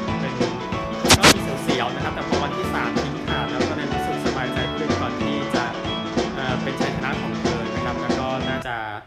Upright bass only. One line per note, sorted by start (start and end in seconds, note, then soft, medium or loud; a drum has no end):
0.08 0.25 A1 loud
0.27 muted upright bass stroke medium
0.40 0.57 A1 loud
0.59 muted upright bass stroke medium
0.72 0.89 A1 medium
0.90 muted upright bass stroke medium
1.04 1.21 C#2 loud
1.24 muted upright bass stroke medium
1.36 1.53 A1 loud
1.67 1.85 A1 loud
1.88 muted upright bass stroke medium
2.00 2.17 A1 medium
2.21 muted upright bass stroke medium
2.32 2.49 E2 medium
2.51 muted upright bass stroke medium
2.64 2.81 D2 medium
2.84 muted upright bass stroke medium
2.97 3.13 D2 medium
3.28 3.45 D2 medium
3.60 3.77 F#2 loud
3.79 muted upright bass stroke medium
3.92 4.09 D2 loud
4.11 muted upright bass stroke medium
4.24 4.41 D2 loud
4.44 muted upright bass stroke medium
4.56 4.74 D2 loud
4.89 5.06 F#2 loud
5.21 5.38 A1 loud
5.41 muted upright bass stroke medium
5.53 5.70 A1 loud
5.85 6.02 A1 loud
6.05 muted upright bass stroke medium
6.17 6.34 C#2 medium
6.49 6.66 A1 medium
6.69 muted upright bass stroke medium
6.81 6.98 A1 loud
7.00 muted upright bass stroke medium
7.13 7.30 A1 medium
7.32 muted upright bass stroke medium
7.45 7.62 D#2 loud
7.65 muted upright bass stroke medium
7.77 7.94 E1 medium
8.08 8.26 E1 loud
8.29 muted upright bass stroke medium
8.41 8.58 E1 medium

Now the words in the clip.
เป็น ก็มีเสียวๆนะครับ แต่พอวันที่ 3 ทิ้งขาดแล้วก็เลยรู้สึกสบายใจขึ้นก่อนที่จะ เป็นชัยชนะของเธอนะครับ แล้วก็น่าจะ